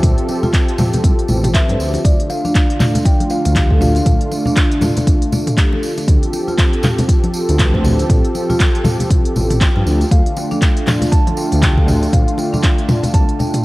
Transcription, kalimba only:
Already playing: E5
1.54 E5
2.04 D5
2.30 F5
3.05 G5
3.31 F5
3.81 F5
9.61 G5
10.11 F5
10.37 G5
11.12 A5
11.37 G5
11.63 G5
12.13 F5
12.38 G5
13.14 A5
13.39 G5

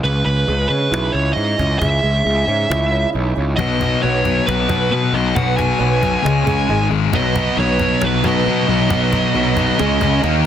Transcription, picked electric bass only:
0.04 C#2
0.26 C#2
0.48 C#2
0.69 C#3
0.92 B1
1.14 C#2
1.36 G#2
1.59 C#2
1.81 C#2
2.03 C#2
2.26 C#2
2.48 G#2
2.70 C#2
3.15 B1
3.37 C#2
3.58 B1
4.04 B1
4.48 B1
4.70 B1
4.90 B2
5.13 B1
5.36 B1
5.80 B1
6.25 C#2
6.47 C#2
6.69 G#1
6.90 G#1
7.14 B1
7.57 B1
8.03 B1
8.24 B1
8.47 B2
8.69 B1
8.90 B1
9.35 B1
9.80 C#2
10.01 C#2
10.23 D#2

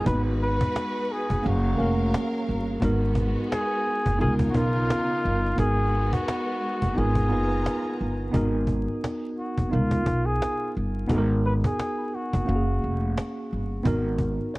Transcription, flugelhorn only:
0.07 B4
0.43 B4
1.12 G#4
1.47 F#4
3.52 G#4
4.21 G#4
4.49 F#4
4.56 F4
5.60 G#4
6.13 F#4
6.98 G#4
9.38 F#4
9.72 F4
10.26 G#4
11.46 B4
11.65 G#4
12.15 F#4

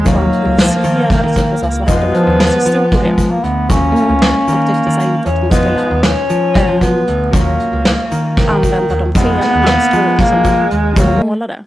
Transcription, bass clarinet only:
0.07 F#3
0.59 F3
1.11 D#3
2.14 F3
2.92 G#3
3.31 A#3
3.44 B3
3.70 C#4
8.38 D#3
9.17 B3
10.21 A#3
10.71 G#3
10.97 F#3

